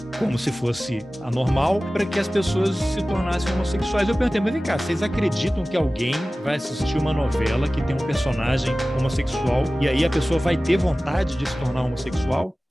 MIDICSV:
0, 0, Header, 1, 7, 480
1, 0, Start_track
1, 0, Key_signature, -4, "minor"
1, 0, Tempo, 666667
1, 1054, Time_signature, 4, 2, 24, 8
1, 8965, End_track
2, 0, Start_track
2, 0, Title_t, "Synth arpeggio sound"
2, 0, Program_c, 0, 84
2, 96, Note_on_c, 0, 75, 76
2, 240, Note_off_c, 0, 75, 0
2, 335, Note_on_c, 0, 79, 74
2, 554, Note_off_c, 0, 79, 0
2, 575, Note_on_c, 0, 72, 94
2, 719, Note_off_c, 0, 72, 0
2, 1056, Note_on_c, 0, 63, 82
2, 1274, Note_off_c, 0, 63, 0
2, 1534, Note_on_c, 0, 65, 106
2, 1753, Note_off_c, 0, 65, 0
2, 2015, Note_on_c, 0, 75, 78
2, 2160, Note_off_c, 0, 75, 0
2, 2256, Note_on_c, 0, 72, 96
2, 2400, Note_off_c, 0, 72, 0
2, 2494, Note_on_c, 0, 72, 93
2, 2639, Note_off_c, 0, 72, 0
2, 2977, Note_on_c, 0, 63, 78
2, 3195, Note_off_c, 0, 63, 0
2, 3455, Note_on_c, 0, 65, 107
2, 3674, Note_off_c, 0, 65, 0
2, 3936, Note_on_c, 0, 75, 81
2, 4080, Note_off_c, 0, 75, 0
2, 4175, Note_on_c, 0, 72, 98
2, 4319, Note_off_c, 0, 72, 0
2, 4417, Note_on_c, 0, 72, 101
2, 4561, Note_off_c, 0, 72, 0
2, 4899, Note_on_c, 0, 63, 81
2, 5116, Note_off_c, 0, 63, 0
2, 5377, Note_on_c, 0, 67, 102
2, 5595, Note_off_c, 0, 67, 0
2, 5855, Note_on_c, 0, 75, 81
2, 6000, Note_off_c, 0, 75, 0
2, 6096, Note_on_c, 0, 72, 98
2, 6240, Note_off_c, 0, 72, 0
2, 6334, Note_on_c, 0, 72, 99
2, 6479, Note_off_c, 0, 72, 0
2, 6815, Note_on_c, 0, 63, 85
2, 7034, Note_off_c, 0, 63, 0
2, 7296, Note_on_c, 0, 67, 107
2, 7515, Note_off_c, 0, 67, 0
2, 7775, Note_on_c, 0, 75, 78
2, 7920, Note_off_c, 0, 75, 0
2, 8015, Note_on_c, 0, 72, 102
2, 8160, Note_off_c, 0, 72, 0
2, 8255, Note_on_c, 0, 72, 97
2, 8400, Note_off_c, 0, 72, 0
2, 8735, Note_on_c, 0, 63, 80
2, 8954, Note_off_c, 0, 63, 0
2, 8965, End_track
3, 0, Start_track
3, 0, Title_t, "Nylon-string guitar"
3, 0, Program_c, 1, 24
3, 0, Note_on_c, 1, 63, 79
3, 791, Note_off_c, 1, 63, 0
3, 1064, Note_on_c, 1, 67, 92
3, 1128, Note_off_c, 1, 67, 0
3, 1302, Note_on_c, 1, 65, 91
3, 2024, Note_on_c, 1, 63, 89
3, 2040, Note_off_c, 1, 65, 0
3, 2202, Note_off_c, 1, 63, 0
3, 2220, Note_on_c, 1, 67, 76
3, 2259, Note_off_c, 1, 67, 0
3, 2266, Note_on_c, 1, 65, 96
3, 2744, Note_off_c, 1, 65, 0
3, 2746, Note_on_c, 1, 68, 106
3, 3191, Note_off_c, 1, 68, 0
3, 4907, Note_on_c, 1, 67, 97
3, 5251, Note_off_c, 1, 67, 0
3, 5285, Note_on_c, 1, 70, 94
3, 5386, Note_off_c, 1, 70, 0
3, 5386, Note_on_c, 1, 72, 102
3, 5756, Note_off_c, 1, 72, 0
3, 5758, Note_on_c, 1, 70, 97
3, 5794, Note_off_c, 1, 70, 0
3, 5867, Note_on_c, 1, 74, 116
3, 6211, Note_off_c, 1, 74, 0
3, 6242, Note_on_c, 1, 72, 110
3, 6718, Note_off_c, 1, 72, 0
3, 6721, Note_on_c, 1, 68, 90
3, 6822, Note_off_c, 1, 68, 0
3, 6827, Note_on_c, 1, 67, 84
3, 7512, Note_off_c, 1, 67, 0
3, 8747, Note_on_c, 1, 67, 93
3, 8965, Note_off_c, 1, 67, 0
3, 8965, End_track
4, 0, Start_track
4, 0, Title_t, "Tine electric piano"
4, 0, Program_c, 2, 4
4, 0, Note_on_c, 2, 48, 65
4, 0, Note_on_c, 2, 60, 57
4, 0, Note_on_c, 2, 70, 58
4, 784, Note_off_c, 2, 48, 0
4, 788, Note_off_c, 2, 60, 0
4, 792, Note_off_c, 2, 70, 0
4, 1045, Note_on_c, 2, 53, 87
4, 1054, Note_on_c, 2, 60, 75
4, 1061, Note_on_c, 2, 56, 82
4, 1069, Note_on_c, 2, 75, 93
4, 1744, Note_off_c, 2, 53, 0
4, 1749, Note_off_c, 2, 60, 0
4, 1753, Note_off_c, 2, 56, 0
4, 1757, Note_off_c, 2, 75, 0
4, 1771, Note_on_c, 2, 53, 95
4, 1776, Note_on_c, 2, 60, 86
4, 1780, Note_on_c, 2, 68, 85
4, 1785, Note_on_c, 2, 77, 103
4, 1930, Note_off_c, 2, 53, 0
4, 1933, Note_off_c, 2, 60, 0
4, 1935, Note_off_c, 2, 68, 0
4, 1937, Note_off_c, 2, 77, 0
4, 2243, Note_on_c, 2, 53, 90
4, 2250, Note_on_c, 2, 60, 79
4, 2257, Note_on_c, 2, 68, 81
4, 2266, Note_on_c, 2, 77, 98
4, 2944, Note_off_c, 2, 53, 0
4, 2947, Note_off_c, 2, 60, 0
4, 2951, Note_off_c, 2, 68, 0
4, 2955, Note_off_c, 2, 77, 0
4, 2958, Note_on_c, 2, 53, 88
4, 2967, Note_on_c, 2, 60, 82
4, 2976, Note_on_c, 2, 68, 79
4, 2984, Note_on_c, 2, 75, 102
4, 3661, Note_off_c, 2, 53, 0
4, 3666, Note_off_c, 2, 60, 0
4, 3670, Note_off_c, 2, 68, 0
4, 3674, Note_off_c, 2, 75, 0
4, 3682, Note_on_c, 2, 53, 90
4, 3690, Note_on_c, 2, 60, 89
4, 3695, Note_on_c, 2, 68, 84
4, 3703, Note_on_c, 2, 75, 109
4, 4272, Note_off_c, 2, 53, 0
4, 4276, Note_off_c, 2, 60, 0
4, 4278, Note_off_c, 2, 68, 0
4, 4283, Note_off_c, 2, 75, 0
4, 4884, Note_on_c, 2, 48, 88
4, 4893, Note_on_c, 2, 60, 82
4, 4901, Note_on_c, 2, 70, 78
4, 4909, Note_on_c, 2, 75, 99
4, 5584, Note_off_c, 2, 48, 0
4, 5589, Note_off_c, 2, 60, 0
4, 5593, Note_off_c, 2, 70, 0
4, 5597, Note_off_c, 2, 75, 0
4, 5607, Note_on_c, 2, 48, 103
4, 5613, Note_on_c, 2, 60, 95
4, 5616, Note_on_c, 2, 70, 97
4, 5619, Note_on_c, 2, 77, 109
4, 5768, Note_off_c, 2, 48, 0
4, 5771, Note_off_c, 2, 60, 0
4, 5773, Note_off_c, 2, 70, 0
4, 5774, Note_off_c, 2, 77, 0
4, 6081, Note_on_c, 2, 48, 86
4, 6089, Note_on_c, 2, 60, 80
4, 6098, Note_on_c, 2, 70, 81
4, 6106, Note_on_c, 2, 77, 104
4, 6783, Note_off_c, 2, 48, 0
4, 6787, Note_off_c, 2, 60, 0
4, 6791, Note_off_c, 2, 70, 0
4, 6795, Note_off_c, 2, 77, 0
4, 6801, Note_on_c, 2, 48, 91
4, 6808, Note_on_c, 2, 60, 80
4, 6816, Note_on_c, 2, 70, 80
4, 6824, Note_on_c, 2, 75, 105
4, 7503, Note_off_c, 2, 48, 0
4, 7506, Note_off_c, 2, 60, 0
4, 7510, Note_off_c, 2, 70, 0
4, 7514, Note_off_c, 2, 75, 0
4, 7524, Note_on_c, 2, 48, 94
4, 7531, Note_on_c, 2, 60, 87
4, 7539, Note_on_c, 2, 70, 83
4, 7548, Note_on_c, 2, 75, 106
4, 8113, Note_off_c, 2, 48, 0
4, 8116, Note_off_c, 2, 60, 0
4, 8121, Note_off_c, 2, 70, 0
4, 8125, Note_off_c, 2, 75, 0
4, 8721, Note_on_c, 2, 53, 89
4, 8727, Note_on_c, 2, 60, 81
4, 8737, Note_on_c, 2, 56, 82
4, 8745, Note_on_c, 2, 75, 96
4, 8965, Note_off_c, 2, 53, 0
4, 8965, Note_off_c, 2, 56, 0
4, 8965, Note_off_c, 2, 60, 0
4, 8965, Note_off_c, 2, 75, 0
4, 8965, End_track
5, 0, Start_track
5, 0, Title_t, "Analog synth pad"
5, 0, Program_c, 3, 89
5, 0, Note_on_c, 3, 36, 81
5, 0, Note_on_c, 3, 48, 73
5, 0, Note_on_c, 3, 58, 73
5, 0, Note_on_c, 3, 63, 85
5, 1022, Note_off_c, 3, 48, 0
5, 1022, Note_off_c, 3, 63, 0
5, 1023, Note_off_c, 3, 36, 0
5, 1023, Note_off_c, 3, 58, 0
5, 1053, Note_on_c, 3, 53, 73
5, 1053, Note_on_c, 3, 63, 73
5, 1054, Note_on_c, 3, 60, 71
5, 1057, Note_on_c, 3, 56, 90
5, 4625, Note_off_c, 3, 53, 0
5, 4625, Note_off_c, 3, 60, 0
5, 4627, Note_off_c, 3, 56, 0
5, 4650, Note_on_c, 3, 48, 87
5, 4651, Note_on_c, 3, 58, 78
5, 4653, Note_on_c, 3, 55, 77
5, 8703, Note_off_c, 3, 48, 0
5, 8704, Note_off_c, 3, 58, 0
5, 8705, Note_off_c, 3, 55, 0
5, 8736, Note_on_c, 3, 53, 77
5, 8737, Note_on_c, 3, 60, 70
5, 8740, Note_on_c, 3, 56, 88
5, 8965, Note_off_c, 3, 53, 0
5, 8965, Note_off_c, 3, 56, 0
5, 8965, Note_off_c, 3, 60, 0
5, 8965, Note_off_c, 3, 63, 0
5, 8965, End_track
6, 0, Start_track
6, 0, Title_t, "Upright bass"
6, 0, Program_c, 4, 32
6, 1057, Note_on_c, 4, 41, 94
6, 1745, Note_off_c, 4, 41, 0
6, 1774, Note_on_c, 4, 44, 94
6, 1976, Note_off_c, 4, 44, 0
6, 2016, Note_on_c, 4, 36, 94
6, 2945, Note_off_c, 4, 36, 0
6, 2976, Note_on_c, 4, 41, 96
6, 3665, Note_off_c, 4, 41, 0
6, 3694, Note_on_c, 4, 44, 94
6, 3896, Note_off_c, 4, 44, 0
6, 4896, Note_on_c, 4, 36, 104
6, 5585, Note_off_c, 4, 36, 0
6, 5614, Note_on_c, 4, 39, 91
6, 5816, Note_off_c, 4, 39, 0
6, 5858, Note_on_c, 4, 31, 100
6, 6786, Note_off_c, 4, 31, 0
6, 6816, Note_on_c, 4, 36, 96
6, 7505, Note_off_c, 4, 36, 0
6, 7533, Note_on_c, 4, 39, 97
6, 8016, Note_off_c, 4, 39, 0
6, 8016, Note_on_c, 4, 36, 88
6, 8217, Note_off_c, 4, 36, 0
6, 8254, Note_on_c, 4, 34, 83
6, 8704, Note_off_c, 4, 34, 0
6, 8738, Note_on_c, 4, 41, 97
6, 8965, Note_off_c, 4, 41, 0
6, 8965, End_track
7, 0, Start_track
7, 0, Title_t, "Drums"
7, 99, Note_on_c, 9, 39, 72
7, 100, Note_on_c, 9, 82, 40
7, 171, Note_off_c, 9, 39, 0
7, 172, Note_off_c, 9, 82, 0
7, 229, Note_on_c, 9, 64, 68
7, 233, Note_on_c, 9, 63, 77
7, 237, Note_on_c, 9, 82, 19
7, 301, Note_off_c, 9, 64, 0
7, 305, Note_off_c, 9, 63, 0
7, 309, Note_off_c, 9, 82, 0
7, 339, Note_on_c, 9, 82, 70
7, 411, Note_off_c, 9, 82, 0
7, 474, Note_on_c, 9, 82, 28
7, 546, Note_off_c, 9, 82, 0
7, 575, Note_on_c, 9, 63, 53
7, 580, Note_on_c, 9, 82, 38
7, 647, Note_off_c, 9, 63, 0
7, 652, Note_off_c, 9, 82, 0
7, 718, Note_on_c, 9, 82, 20
7, 790, Note_off_c, 9, 82, 0
7, 818, Note_on_c, 9, 82, 65
7, 890, Note_off_c, 9, 82, 0
7, 954, Note_on_c, 9, 82, 29
7, 956, Note_on_c, 9, 60, 53
7, 957, Note_on_c, 9, 63, 75
7, 1026, Note_off_c, 9, 82, 0
7, 1028, Note_off_c, 9, 60, 0
7, 1029, Note_off_c, 9, 63, 0
7, 1057, Note_on_c, 9, 36, 112
7, 1059, Note_on_c, 9, 82, 51
7, 1129, Note_off_c, 9, 36, 0
7, 1131, Note_off_c, 9, 82, 0
7, 1190, Note_on_c, 9, 64, 90
7, 1194, Note_on_c, 9, 82, 33
7, 1262, Note_off_c, 9, 64, 0
7, 1266, Note_off_c, 9, 82, 0
7, 1430, Note_on_c, 9, 63, 68
7, 1435, Note_on_c, 9, 82, 66
7, 1502, Note_off_c, 9, 63, 0
7, 1507, Note_off_c, 9, 82, 0
7, 1537, Note_on_c, 9, 39, 99
7, 1537, Note_on_c, 9, 82, 53
7, 1609, Note_off_c, 9, 39, 0
7, 1609, Note_off_c, 9, 82, 0
7, 1675, Note_on_c, 9, 82, 34
7, 1747, Note_off_c, 9, 82, 0
7, 1912, Note_on_c, 9, 82, 65
7, 1984, Note_off_c, 9, 82, 0
7, 2016, Note_on_c, 9, 36, 120
7, 2017, Note_on_c, 9, 82, 55
7, 2088, Note_off_c, 9, 36, 0
7, 2089, Note_off_c, 9, 82, 0
7, 2150, Note_on_c, 9, 64, 76
7, 2154, Note_on_c, 9, 82, 33
7, 2222, Note_off_c, 9, 64, 0
7, 2226, Note_off_c, 9, 82, 0
7, 2256, Note_on_c, 9, 36, 56
7, 2328, Note_off_c, 9, 36, 0
7, 2384, Note_on_c, 9, 60, 63
7, 2395, Note_on_c, 9, 82, 66
7, 2456, Note_off_c, 9, 60, 0
7, 2467, Note_off_c, 9, 82, 0
7, 2498, Note_on_c, 9, 39, 103
7, 2498, Note_on_c, 9, 82, 55
7, 2570, Note_off_c, 9, 39, 0
7, 2570, Note_off_c, 9, 82, 0
7, 2633, Note_on_c, 9, 82, 34
7, 2705, Note_off_c, 9, 82, 0
7, 2731, Note_on_c, 9, 63, 55
7, 2732, Note_on_c, 9, 60, 62
7, 2736, Note_on_c, 9, 36, 102
7, 2803, Note_off_c, 9, 63, 0
7, 2804, Note_off_c, 9, 60, 0
7, 2808, Note_off_c, 9, 36, 0
7, 2869, Note_on_c, 9, 60, 65
7, 2871, Note_on_c, 9, 82, 65
7, 2941, Note_off_c, 9, 60, 0
7, 2943, Note_off_c, 9, 82, 0
7, 2972, Note_on_c, 9, 82, 51
7, 2975, Note_on_c, 9, 36, 125
7, 3044, Note_off_c, 9, 82, 0
7, 3047, Note_off_c, 9, 36, 0
7, 3108, Note_on_c, 9, 64, 92
7, 3109, Note_on_c, 9, 60, 51
7, 3111, Note_on_c, 9, 82, 31
7, 3180, Note_off_c, 9, 64, 0
7, 3181, Note_off_c, 9, 60, 0
7, 3183, Note_off_c, 9, 82, 0
7, 3346, Note_on_c, 9, 60, 60
7, 3349, Note_on_c, 9, 63, 64
7, 3350, Note_on_c, 9, 82, 70
7, 3418, Note_off_c, 9, 60, 0
7, 3421, Note_off_c, 9, 63, 0
7, 3422, Note_off_c, 9, 82, 0
7, 3454, Note_on_c, 9, 39, 109
7, 3454, Note_on_c, 9, 82, 59
7, 3526, Note_off_c, 9, 39, 0
7, 3526, Note_off_c, 9, 82, 0
7, 3591, Note_on_c, 9, 82, 34
7, 3663, Note_off_c, 9, 82, 0
7, 3830, Note_on_c, 9, 82, 66
7, 3902, Note_off_c, 9, 82, 0
7, 3935, Note_on_c, 9, 82, 55
7, 3936, Note_on_c, 9, 36, 126
7, 4007, Note_off_c, 9, 82, 0
7, 4008, Note_off_c, 9, 36, 0
7, 4071, Note_on_c, 9, 64, 74
7, 4071, Note_on_c, 9, 82, 35
7, 4143, Note_off_c, 9, 64, 0
7, 4143, Note_off_c, 9, 82, 0
7, 4176, Note_on_c, 9, 36, 105
7, 4248, Note_off_c, 9, 36, 0
7, 4312, Note_on_c, 9, 82, 73
7, 4384, Note_off_c, 9, 82, 0
7, 4416, Note_on_c, 9, 39, 109
7, 4416, Note_on_c, 9, 82, 58
7, 4488, Note_off_c, 9, 39, 0
7, 4488, Note_off_c, 9, 82, 0
7, 4553, Note_on_c, 9, 82, 34
7, 4625, Note_off_c, 9, 82, 0
7, 4656, Note_on_c, 9, 63, 65
7, 4728, Note_off_c, 9, 63, 0
7, 4785, Note_on_c, 9, 60, 69
7, 4794, Note_on_c, 9, 82, 67
7, 4857, Note_off_c, 9, 60, 0
7, 4866, Note_off_c, 9, 82, 0
7, 4897, Note_on_c, 9, 36, 126
7, 4899, Note_on_c, 9, 82, 53
7, 4969, Note_off_c, 9, 36, 0
7, 4971, Note_off_c, 9, 82, 0
7, 5028, Note_on_c, 9, 64, 97
7, 5035, Note_on_c, 9, 82, 32
7, 5100, Note_off_c, 9, 64, 0
7, 5107, Note_off_c, 9, 82, 0
7, 5265, Note_on_c, 9, 63, 68
7, 5271, Note_on_c, 9, 82, 72
7, 5337, Note_off_c, 9, 63, 0
7, 5343, Note_off_c, 9, 82, 0
7, 5375, Note_on_c, 9, 39, 108
7, 5376, Note_on_c, 9, 82, 56
7, 5447, Note_off_c, 9, 39, 0
7, 5448, Note_off_c, 9, 82, 0
7, 5512, Note_on_c, 9, 82, 35
7, 5584, Note_off_c, 9, 82, 0
7, 5753, Note_on_c, 9, 82, 71
7, 5825, Note_off_c, 9, 82, 0
7, 5856, Note_on_c, 9, 82, 56
7, 5857, Note_on_c, 9, 36, 127
7, 5928, Note_off_c, 9, 82, 0
7, 5929, Note_off_c, 9, 36, 0
7, 5994, Note_on_c, 9, 82, 35
7, 5995, Note_on_c, 9, 64, 81
7, 6066, Note_off_c, 9, 82, 0
7, 6067, Note_off_c, 9, 64, 0
7, 6097, Note_on_c, 9, 36, 66
7, 6169, Note_off_c, 9, 36, 0
7, 6231, Note_on_c, 9, 82, 71
7, 6236, Note_on_c, 9, 60, 64
7, 6303, Note_off_c, 9, 82, 0
7, 6308, Note_off_c, 9, 60, 0
7, 6333, Note_on_c, 9, 39, 102
7, 6334, Note_on_c, 9, 82, 57
7, 6405, Note_off_c, 9, 39, 0
7, 6406, Note_off_c, 9, 82, 0
7, 6471, Note_on_c, 9, 82, 36
7, 6543, Note_off_c, 9, 82, 0
7, 6573, Note_on_c, 9, 60, 61
7, 6576, Note_on_c, 9, 36, 113
7, 6576, Note_on_c, 9, 63, 65
7, 6645, Note_off_c, 9, 60, 0
7, 6648, Note_off_c, 9, 36, 0
7, 6648, Note_off_c, 9, 63, 0
7, 6711, Note_on_c, 9, 82, 65
7, 6715, Note_on_c, 9, 60, 60
7, 6783, Note_off_c, 9, 82, 0
7, 6787, Note_off_c, 9, 60, 0
7, 6816, Note_on_c, 9, 36, 127
7, 6816, Note_on_c, 9, 82, 50
7, 6888, Note_off_c, 9, 36, 0
7, 6888, Note_off_c, 9, 82, 0
7, 6944, Note_on_c, 9, 64, 92
7, 6949, Note_on_c, 9, 60, 46
7, 6953, Note_on_c, 9, 82, 32
7, 7016, Note_off_c, 9, 64, 0
7, 7021, Note_off_c, 9, 60, 0
7, 7025, Note_off_c, 9, 82, 0
7, 7189, Note_on_c, 9, 60, 58
7, 7191, Note_on_c, 9, 82, 66
7, 7195, Note_on_c, 9, 63, 68
7, 7261, Note_off_c, 9, 60, 0
7, 7263, Note_off_c, 9, 82, 0
7, 7267, Note_off_c, 9, 63, 0
7, 7294, Note_on_c, 9, 39, 103
7, 7294, Note_on_c, 9, 82, 56
7, 7366, Note_off_c, 9, 39, 0
7, 7366, Note_off_c, 9, 82, 0
7, 7431, Note_on_c, 9, 82, 37
7, 7503, Note_off_c, 9, 82, 0
7, 7669, Note_on_c, 9, 82, 70
7, 7741, Note_off_c, 9, 82, 0
7, 7774, Note_on_c, 9, 82, 56
7, 7776, Note_on_c, 9, 36, 126
7, 7846, Note_off_c, 9, 82, 0
7, 7848, Note_off_c, 9, 36, 0
7, 7910, Note_on_c, 9, 82, 36
7, 7911, Note_on_c, 9, 64, 77
7, 7982, Note_off_c, 9, 82, 0
7, 7983, Note_off_c, 9, 64, 0
7, 8016, Note_on_c, 9, 36, 105
7, 8088, Note_off_c, 9, 36, 0
7, 8148, Note_on_c, 9, 82, 68
7, 8220, Note_off_c, 9, 82, 0
7, 8252, Note_on_c, 9, 39, 98
7, 8253, Note_on_c, 9, 82, 55
7, 8324, Note_off_c, 9, 39, 0
7, 8325, Note_off_c, 9, 82, 0
7, 8389, Note_on_c, 9, 82, 33
7, 8461, Note_off_c, 9, 82, 0
7, 8491, Note_on_c, 9, 63, 56
7, 8563, Note_off_c, 9, 63, 0
7, 8630, Note_on_c, 9, 82, 66
7, 8633, Note_on_c, 9, 60, 61
7, 8702, Note_off_c, 9, 82, 0
7, 8705, Note_off_c, 9, 60, 0
7, 8733, Note_on_c, 9, 82, 51
7, 8737, Note_on_c, 9, 36, 126
7, 8805, Note_off_c, 9, 82, 0
7, 8809, Note_off_c, 9, 36, 0
7, 8869, Note_on_c, 9, 82, 31
7, 8871, Note_on_c, 9, 64, 84
7, 8941, Note_off_c, 9, 82, 0
7, 8943, Note_off_c, 9, 64, 0
7, 8965, End_track
0, 0, End_of_file